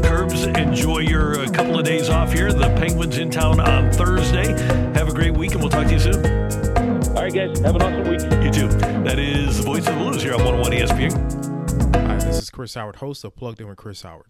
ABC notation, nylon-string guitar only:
X:1
M:4/4
L:1/8
Q:1/4=116
K:B
V:1 name="Nylon-string guitar"
[E,B,EB] E B,4 [B,EB] E | [B,,A] D B,4 [B,DA] D | [B,,A] D B,4 [B,DA] D | [G,,A] D B,4 [B,DA] D |
[G,,A] D B,4 [B,DA] D | [C,B] E B,4 [B,EB] E |]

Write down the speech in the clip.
Curbs, enjoy your uh, couple of days off here. The Penguins in town on Thursday. Have a great week, and we'll talk to you soon. All right, guys. Have an awesome week. You too. That is the voice of the Blues here on 101 ESPN. Hi, this is Chris Howard, host of Plugged In with Chris Howard.